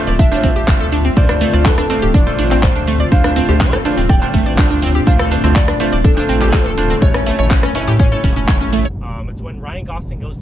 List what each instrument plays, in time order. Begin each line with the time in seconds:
Already playing: analog synth pad D3 A3 C4 F4 E5
0.07 analog synth bass D1, synth arpeggio sound D5, open hi-hat
0.19 synth arpeggio sound D4, grand piano E5, kick, closed hi-hat
0.32 grand piano A3 D4 F4 C5, synth arpeggio sound D4, closed hi-hat
0.43 analog synth bass A1, synth arpeggio sound C4, kick, open hi-hat
0.56 synth arpeggio sound G4, closed hi-hat
0.68 grand piano A3 D4 F4 C5, synth arpeggio sound D4, kick, clap, closed hi-hat
0.80 analog synth bass D2, synth arpeggio sound A4, closed hi-hat
0.92 synth arpeggio sound D4, open hi-hat
1.05 synth arpeggio sound C4, closed hi-hat
1.17 analog synth bass D2, grand piano A3 D4 F4 C5 D5, synth arpeggio sound D5, kick, closed hi-hat
1.29 synth arpeggio sound D4, cross-stick, closed hi-hat
1.41 synth arpeggio sound A3, open hi-hat
1.53 analog synth bass D2, grand piano A3 D4 F4 C5, synth arpeggio sound D5, closed hi-hat
1.65 synth arpeggio sound D4, grand piano A4, kick, clap, closed hi-hat
1.78 synth arpeggio sound D4, cross-stick, closed hi-hat
1.90 grand piano A3 D4 F4 C5, synth arpeggio sound C4, open hi-hat
2.02 analog synth bass D1, synth arpeggio sound G4, closed hi-hat
2.14 synth arpeggio sound D4, grand piano D5, kick, closed hi-hat
2.27 grand piano A3 D4 F4 C5, synth arpeggio sound A4, closed hi-hat
2.39 analog synth bass A1, synth arpeggio sound D4, open hi-hat
2.51 synth arpeggio sound C4, clap, closed hi-hat
2.63 grand piano A3 D4 F4 C5, synth arpeggio sound D5, kick, clap, closed hi-hat
2.75 analog synth bass D2, synth arpeggio sound D4, closed hi-hat
2.87 synth arpeggio sound A3, open hi-hat
3.00 synth arpeggio sound D5, closed hi-hat
3.12 analog synth bass D2, grand piano A3 D4 F4 C5 F5, analog synth pad D4, synth arpeggio sound D4, kick, closed hi-hat
3.24 synth arpeggio sound D4, cross-stick, closed hi-hat
3.36 synth arpeggio sound C4, open hi-hat
3.49 analog synth bass D2, grand piano A3 D4 F4 C5, synth arpeggio sound G4, closed hi-hat
3.61 synth arpeggio sound D4, kick, clap, closed hi-hat
3.73 synth arpeggio sound A4, cross-stick, closed hi-hat
3.85 grand piano A3 D4 F4 C5, synth arpeggio sound D4, open hi-hat
3.97 analog synth bass D1, synth arpeggio sound C4, open hi-hat
4.09 synth arpeggio sound D5, grand piano G5, kick, closed hi-hat
4.22 grand piano A3 D4 F4 C5, synth arpeggio sound D4, closed hi-hat
4.34 analog synth bass A1, synth arpeggio sound A3, kick, open hi-hat
4.46 synth arpeggio sound D5, closed hi-hat
4.58 grand piano A3 D4 F4 C5, synth arpeggio sound D4, kick, clap, closed hi-hat
4.71 analog synth bass D2, synth arpeggio sound D4, closed hi-hat
4.82 synth arpeggio sound C4, open hi-hat
4.95 synth arpeggio sound G4, closed hi-hat
5.07 analog synth bass D2, grand piano A3 D4 F4 C5 F5, synth arpeggio sound D4, kick, closed hi-hat
5.19 synth arpeggio sound A4, cross-stick, closed hi-hat
5.31 synth arpeggio sound D4, open hi-hat
5.44 analog synth bass D2, grand piano A3 D4 F4 C5, synth arpeggio sound C4, closed hi-hat
5.56 grand piano D5, synth arpeggio sound D5, kick, clap, closed hi-hat
5.68 synth arpeggio sound D4, cross-stick, closed hi-hat
5.80 grand piano A3 D4 F4 C5, synth arpeggio sound A3, open hi-hat
5.92 analog synth bass D1, synth arpeggio sound D5, open hi-hat
6.04 synth arpeggio sound D4, grand piano A4, kick, closed hi-hat
6.17 grand piano A3 D4 F4 C5, synth arpeggio sound D4, open hi-hat
6.29 analog synth bass A1, synth arpeggio sound C4, open hi-hat
6.41 grand piano A3 D4 F4 C5, synth arpeggio sound G4, clap, closed hi-hat
6.53 grand piano A3 D4 F4 A4 C5, synth arpeggio sound D4, kick, clap, closed hi-hat
6.66 analog synth bass D1, synth arpeggio sound A4, closed hi-hat
6.78 grand piano A3 D4 F4 C5, synth arpeggio sound D4, open hi-hat
6.90 synth arpeggio sound C4, closed hi-hat
7.02 analog synth bass A1, grand piano A3 C#4 E4 C#5, analog synth pad C#4 E4, synth arpeggio sound C#5, kick, closed hi-hat
7.14 synth arpeggio sound C#4, cross-stick, closed hi-hat
7.26 synth arpeggio sound A3, open hi-hat
7.39 analog synth bass A1, grand piano A3 C#4 E4 C#5, synth arpeggio sound C#5, closed hi-hat
7.51 synth arpeggio sound C#4, kick, clap, closed hi-hat
7.63 synth arpeggio sound C#4, cross-stick, closed hi-hat
7.75 grand piano A3 C#4 E4 C#5, synth arpeggio sound C#4, open hi-hat
7.88 analog synth bass A2, synth arpeggio sound G4, open hi-hat
7.99 synth arpeggio sound C#4, grand piano C#5, kick, closed hi-hat
8.12 grand piano A3 C#4 E4 C#5, synth arpeggio sound A4, closed hi-hat
8.24 analog synth bass E1, synth arpeggio sound C#4, kick, open hi-hat
8.36 synth arpeggio sound C#4, closed hi-hat
8.48 grand piano A3 C#4 E4 C#5, synth arpeggio sound C#5, kick, clap, closed hi-hat
8.61 analog synth bass A1, synth arpeggio sound C#4, closed hi-hat
8.73 synth arpeggio sound A3, open hi-hat
8.85 synth arpeggio sound C#5, closed hi-hat